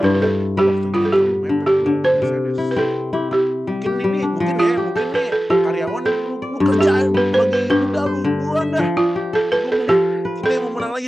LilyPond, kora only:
<<
  \new Staff \with { instrumentName = "Kora" } { \time 12/8 \key f \lydian \tempo 4. = 110 e'16 r4 r16 b'4 d''8 b'4. d''4 a'8~ | a'8 r8 e'8 e'4 g'8 e'4. g'4 d'8~ | d'8 d''8 g'4 a'4 f'4 b'4. d''8~ | d''8 e''8 a'4 b'4 g'4 c''4. e''8~ |
e''8 d''8 g'4 a'4 f'4 b'4. d''8 | }
  \new Staff \with { instrumentName = "Kora" } { \clef bass \time 12/8 \key f \lydian g,4 r8 g4 b4 r8 d4 d4 | c4 r8 c'4 e'4 r8 g4 g4 | f4 r8 a'4 r8 f4 r8 c'4 r8 | g,4 r8 b4 r8 g,4 r8 d4 r8 |
f4 r8 a'4 r8 f4 r8 c'4 r8 | }
>>